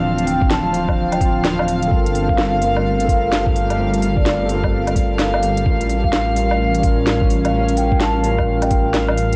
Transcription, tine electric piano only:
X:1
M:4/4
L:1/8
Q:"Swing 16ths" 1/4=128
K:Gdor
V:1 name="Tine electric piano"
[E,CF] z2 [F,CF]2 [F,CF]3 | [CFAB]3 [A,CFB] z [CFAB]3 | [A,CFB] z2 [CFAB]4- [CFAB] | [G,^CFB]3 [G,CFB] z [G,CFB]3 |
[G,^CFB] z2 [G,CFB]2 [G,CFB]3 |]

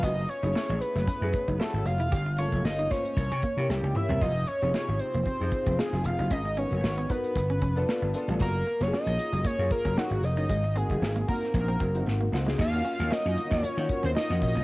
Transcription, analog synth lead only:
X:1
M:4/4
L:1/16
Q:"Swing 16ths" 1/4=115
K:Gblyd
V:1 name="Analog synth lead"
e2 d4 _c6 =A2 f2- | f2 d2 e2 d6 =G2 =e2 | e2 d4 c6 A2 f2 | e2 d4 _c8 z2 |
B3 d e4 d2 B2 G2 e2- | e2 A4 B2 B4 z4 | f4 e3 d4 c e2 e2 |]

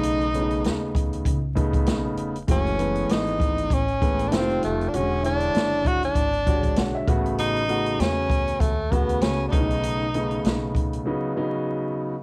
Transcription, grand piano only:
X:1
M:4/4
L:1/16
Q:"Swing 16ths" 1/4=98
K:Bmix
V:1 name="Grand piano"
z16 | z16 | z12 f e3 | z16 |
z16 |]
V:2 name="Grand piano"
[C,A,B,D]2 [C,A,B,CD]6 z2 [C,A,B,D]4 z2 | [E,G,A,F]2 [E,G,A,B,]6 z2 [E,G,A,B,]2 [_E,=G,A,=E=F]4 | [=D,G,CF]2 [D,G,Ec]6 z2 [D,=G,^G,Fc]4 [C,A,B,F]2- | [C,A,B,F]2 [C,A,B,F]6 z2 [C,A,B,F]4 [C,A,B,CD]2- |
[C,A,B,CD]2 [C,A,B,D]6 [C,F,B,D]2 [C,F,B,D]4 z2 |]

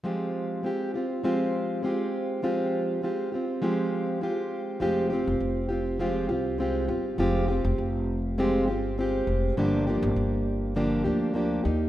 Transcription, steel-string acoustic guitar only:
X:1
M:4/4
L:1/8
Q:"Swing 16ths" 1/4=101
K:Fdor
V:1 name="Steel-string acoustic guitar"
[F,A,CFG]2 [A,CFG] [CFG] [F,A,CFG]2 [A,CFG]2 | [F,A,CFG]2 [A,CFG] [CFG] [F,A,CFG]2 [A,CFG]2 | [F,A,CFG] [CFG]2 [CFG] [F,A,CFG] [CFG] [A,CFG] [CFG] | [F,A,CFG] [CFG]3 [F,A,CFG] [CFG] [A,CFG]2 |
[G,,D,F,B,DG] [F,B,DG]3 [G,,D,F,B,DG] [F,B,DG] [F,B,DG] [B,EG] |]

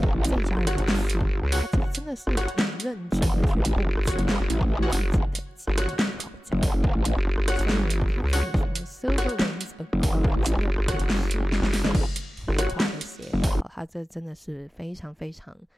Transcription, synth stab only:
X:1
M:4/4
L:1/16
Q:1/4=141
K:F#phr
V:1 name="Synth stab"
z6 [Fcf] z6 z [Fcf] z | z6 [Fcf] z8 z | z6 [Fcf] z6 [Fcf] z2 | z6 [Fcf] z8 z |
z6 [Fcf] z6 z [Fcf] z | z6 [Fcf] z8 z | z6 [Fcf] z8 z | z6 [Fcf] z8 z |]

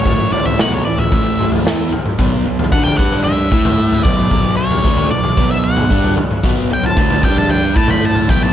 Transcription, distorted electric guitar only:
X:1
M:4/4
L:1/8
Q:1/4=113
K:Bm
V:1 name="Distorted electric guitar" clef=bass
[A,,E,A,]2 [B,,F,B,] [A,,E,] [A,,E,A,]2 [E,B,E] z | [B,,F,B,] [B,,F,] [D,A,D] [G,DG]2 [A,EA]2 [B,,F,B,]- | [B,,F,B,]2 [D,A,D] [B,,F,] [B,,F,B,]2 [G,DG] z | [B,,F,B,] [B,,F,] [D,A,D] [G,DG]2 [A,EA]2 [B,,F,B,] |]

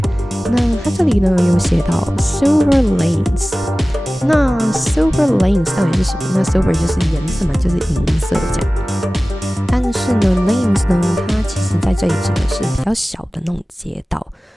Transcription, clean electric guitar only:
X:1
M:4/4
L:1/16
Q:"Swing 16ths" 1/4=112
K:Gm
V:1 name="Clean electric guitar"
G G z d z G, D z F G z G z d D z | G G z d z G, D z F G z G z d G z | c c z g z C G z B c z c z g G z | D D z A z D, A, z C D z D z A A, z |
G G z d z G, D z F G z G z d D z | G G z d z G, D z F G z G z d G z |]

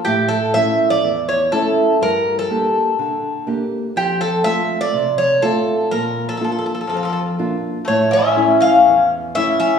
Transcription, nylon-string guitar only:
X:1
M:4/4
L:1/8
Q:1/4=123
K:none
V:1 name="Nylon-string guitar"
A,,2 [A,^CE]2 E,,2 [A,CE]2 | G,,2 [_B,DG]2 D,2 [B,DG]2 | F,,2 [A,CF]2 C,2 [A,CF]2 | _B,,2 [_B,DF]2 F,,2 [B,DF]2 |
A,,2 [A,^CE]2 E,,2 [A,CE]2 |]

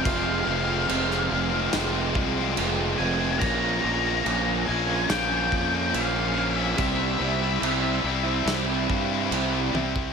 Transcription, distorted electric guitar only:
X:1
M:4/4
L:1/16
Q:1/4=71
K:Fm
V:1 name="Distorted electric guitar" clef=bass
[F,,C,F,A,C]2 [C,F,A,C] [F,A,C] [F,,C,F,A,C]2 [C,F,A,C] [F,A,C] [C,F,A,C] [F,A,C]2 [F,A,C] [F,,C,F,A,C]2 [C,F,A,C] [F,A,C] | [B,,F,B,D]2 [B,,F,B,D] [F,B,D] [B,,F,B,D]2 [B,,F,B,D] [F,B,D] [B,,F,B,D] [F,B,D]2 [F,B,D] [B,,F,B,D]2 [B,,F,B,D] [F,B,D] | [C,G,C=E]2 [C,G,CE] [G,CE] [C,G,CE]2 [C,G,CE] [G,CE] [C,G,CE] [G,CE]2 [G,CE] [C,G,CE]2 [C,G,CE] [G,CE] |]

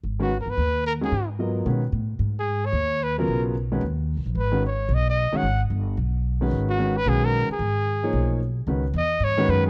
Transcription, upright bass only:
X:1
M:4/4
L:1/8
Q:"Swing" 1/4=222
K:G#dor
V:1 name="Upright bass" clef=bass
G,,,3 =G,,, D,,4 | G,,4 B,,2 =A,,2 | G,,4 D,,4 | B,,,4 D,,2- (3D,, B,,, A,,, |
G,,,4 B,,,3 z | G,,,2 =G,,,2 B,,,4 | G,,,4 B,,,3 z | G,,,4 B,,,4 |
[K:C#m] C,,2 E,,2 G,,2 F,,2 |]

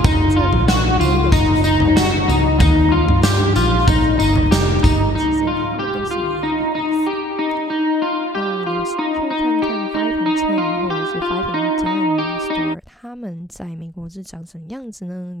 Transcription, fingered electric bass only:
X:1
M:4/4
L:1/16
Q:1/4=94
K:Ebdor
V:1 name="Fingered electric bass" clef=bass
G,,,3 B,,,3 D,,2 G,,,6 D,,2 | E,,3 =G,,3 B,,,4 =G,,,2 F,,,2 G,,,2 | [K:Ebmix] z16 | z16 |
z16 |]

